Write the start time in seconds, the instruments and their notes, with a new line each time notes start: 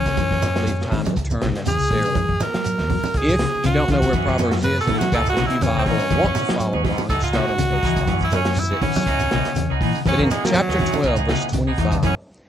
Already playing: fingered electric bass C#2, tenor saxophone C#4
0.06 clean electric guitar C#3, kick, snare, closed hi-hat, shekere
0.17 fingered electric bass F#2, clean electric guitar E3, kick, snare, closed hi-hat, low conga, shekere
0.31 kick, snare
0.42 snare, closed hi-hat, high conga, shekere
0.56 clean electric guitar F#3, snare, closed hi-hat, shekere
0.67 closed hi-hat, high conga, shekere
0.82 snare
0.92 clean electric guitar D#3, kick, snare, open hi-hat, high conga, low conga, shekere
1.05 fingered electric bass F#3, closed hi-hat, high conga, low conga, shekere
1.16 fingered electric bass C#2, kick, closed hi-hat, shekere
1.30 high conga, shekere
1.41 fingered electric bass B1, clean electric guitar C#3, snare, closed hi-hat
1.55 snare, closed hi-hat, shekere
1.66 fingered electric bass E2, clean electric guitar C#3, tenor saxophone G#4, closed hi-hat, high conga, shekere
1.80 fingered electric bass C#2
1.91 fingered electric bass A#2, clean electric guitar E3, kick, open hi-hat, shekere
2.05 clean electric guitar C#3, shekere
2.15 fingered electric bass F#2, clean electric guitar E3, kick, closed hi-hat, low conga, shekere
2.29 fingered electric bass F#2, kick
2.40 tenor saxophone A#4, muted fingered electric bass stroke, snare, closed hi-hat, high conga, shekere
2.54 clean electric guitar F#3, fingered electric bass F#3, snare, closed hi-hat, shekere
2.64 closed hi-hat, shekere
2.78 fingered electric bass E2, snare, high conga
2.90 clean electric guitar F#3, kick, open hi-hat, high conga, low conga, shekere
3.04 high conga, low conga, shekere
3.14 fingered electric bass C#2, tenor saxophone G#4, kick, closed hi-hat, shekere
3.29 shekere
3.39 clean electric guitar C#3, snare, closed hi-hat
3.54 muted fingered electric bass stroke, shekere
3.64 fingered electric bass C#2, clean electric guitar C#3, tenor saxophone F#4, closed hi-hat, high conga, shekere
3.88 fingered electric bass C#2, clean electric guitar E3, tenor saxophone F#4, kick, snare, closed hi-hat, shekere
4.02 clean electric guitar C#3, kick, snare, closed hi-hat, shekere
4.13 fingered electric bass F#2, clean electric guitar E3 B3 C#4 G#4, kick, closed hi-hat, low conga, shekere
4.27 clean electric guitar B3 C#4 G#4, kick, snare
4.38 clean electric guitar E3 B3 C#4, snare, closed hi-hat, high conga, shekere
4.51 clean electric guitar F#3, snare, closed hi-hat, shekere
4.62 tenor saxophone B4, closed hi-hat, high conga, shekere
4.78 clean electric guitar B3 C#4 G#4, tenor saxophone A4
4.87 clean electric guitar D#3 E3 B3 G#4, kick, open hi-hat, high conga, low conga, shekere
4.98 tenor saxophone F#4, snare, closed hi-hat, high conga, low conga, shekere
5.02 fingered electric bass F#3
5.12 fingered electric bass C#2, clean electric guitar E3 B3 D#4 G#4, tenor saxophone A4, kick, closed hi-hat, shekere
5.26 clean electric guitar B3 D#4 G#4, tenor saxophone F#4, shekere
5.37 fingered electric bass B1, clean electric guitar C#3 E3 B3 D#4 G#4, snare, closed hi-hat
5.46 tenor saxophone E4, closed hi-hat
5.51 shekere
5.61 fingered electric bass E2, clean electric guitar C#3, tenor saxophone C#4, closed hi-hat, high conga, shekere
5.76 fingered electric bass C#2, clean electric guitar B3 D#4 G#4, tenor saxophone C#4
5.86 fingered electric bass A#2, clean electric guitar E3 B3 D#4 G#4, kick, open hi-hat, shekere
5.99 shekere
6.11 fingered electric bass F#2, clean electric guitar E3 B3 C#4 G#4, kick, closed hi-hat, low conga, shekere
6.24 fingered electric bass F#2, clean electric guitar B3 C#4 G#4, kick, high conga
6.35 clean electric guitar E3 B3 C#4 G#4, muted fingered electric bass stroke, closed hi-hat, high conga, shekere
6.49 clean electric guitar F#3, fingered electric bass F#3, snare, closed hi-hat, shekere
6.60 closed hi-hat, shekere
6.73 fingered electric bass E2, clean electric guitar B3 C#4 G#4, high conga
6.84 clean electric guitar E3 F#3 B3 C#4 G#4, kick, snare, open hi-hat, high conga, low conga, shekere
6.98 high conga, shekere
7.09 fingered electric bass C#2, clean electric guitar E3 B3 D#4 G#4, tenor saxophone A4, kick, closed hi-hat, shekere
7.23 clean electric guitar B3 D#4 G#4, tenor saxophone F#4, shekere
7.33 clean electric guitar C#3 E3 B3 D#4 G#4, snare, closed hi-hat
7.48 muted fingered electric bass stroke, shekere
7.58 fingered electric bass C#2, clean electric guitar C#3, closed hi-hat, high conga, shekere
7.72 clean electric guitar D#4 G#4, muted clean electric guitar stroke
7.83 fingered electric bass C#2, clean electric guitar E3 B3 D#4 G#4, kick, closed hi-hat, shekere
7.96 clean electric guitar C#3, kick, closed hi-hat, shekere
8.07 fingered electric bass F#2, clean electric guitar E3 B3 C#4 G#4, kick, closed hi-hat, low conga, shekere
8.21 clean electric guitar B3 C#4 G#4, tenor saxophone E4, kick
8.32 clean electric guitar B3 C#4 G#4, tenor saxophone C#4, closed hi-hat, high conga, shekere
8.45 clean electric guitar F#3, snare, closed hi-hat, shekere
8.56 tenor saxophone E4, closed hi-hat, high conga, shekere
8.71 clean electric guitar B3 C#4 G#4, high conga
8.82 clean electric guitar D#3 E3 B3 C#4, tenor saxophone C#4, kick, open hi-hat, high conga, low conga, shekere
8.95 fingered electric bass F#3, closed hi-hat, high conga, low conga, shekere
9.06 fingered electric bass C#2, clean electric guitar E3 B3 D#4 G#4, kick, closed hi-hat, shekere
9.20 clean electric guitar B3 D#4 G#4, high conga, shekere
9.31 fingered electric bass B1, clean electric guitar C#3 E3 B3 D#4 G#4, snare, closed hi-hat
9.45 snare, closed hi-hat, shekere
9.55 fingered electric bass E2, clean electric guitar C#3, closed hi-hat, high conga, shekere
9.70 fingered electric bass C#2, clean electric guitar B3 D#4 G#4
9.81 fingered electric bass A#2, clean electric guitar E3 B3 D#4 G#4, kick, open hi-hat, shekere
9.95 clean electric guitar C#3, shekere
10.05 fingered electric bass F#2, clean electric guitar E3 B3 C#4 G#4, tenor saxophone C#4, kick, snare, closed hi-hat, low conga, shekere
10.19 fingered electric bass F#2, tenor saxophone A#3, clean electric guitar B3 C#4 G#4, kick, high conga
10.30 clean electric guitar E3 B3 C#4 G#4, tenor saxophone G#3, muted fingered electric bass stroke, closed hi-hat, high conga, shekere
10.44 clean electric guitar F#3, fingered electric bass F#3, tenor saxophone A#3, snare, closed hi-hat, shekere
10.54 tenor saxophone F#3, closed hi-hat, high conga, shekere
10.69 fingered electric bass E2, clean electric guitar C#4 G#4, snare
10.79 clean electric guitar D#3 E3 B3 C#4 G#4, kick, open hi-hat, high conga, low conga, shekere
10.92 high conga, low conga, shekere
11.03 fingered electric bass C#2, clean electric guitar E3 B3 D#4 G#4, kick, closed hi-hat, shekere
11.16 clean electric guitar B3 D#4 G#4, high conga, shekere
11.29 clean electric guitar C#3 E3 B3 D#4 G#4, snare, closed hi-hat
11.42 muted fingered electric bass stroke, shekere
11.52 fingered electric bass C#2, clean electric guitar C#3, closed hi-hat, high conga, shekere
11.67 clean electric guitar B3 D#4 G#4
11.78 fingered electric bass E2, clean electric guitar E3 B3 D#4, muted clean electric guitar stroke, kick, closed hi-hat, shekere
11.92 clean electric guitar C#3, kick, closed hi-hat, shekere
12.03 fingered electric bass F#2, clean electric guitar E3 B3 C#4 G#4, tenor saxophone C#4, kick, closed hi-hat, low conga, shekere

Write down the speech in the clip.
leave time to turn necessarily. If you don't know where Proverbs is and you've got the Pew Bible and want to follow along, you start on page 536. But in chapter 12, verse 25,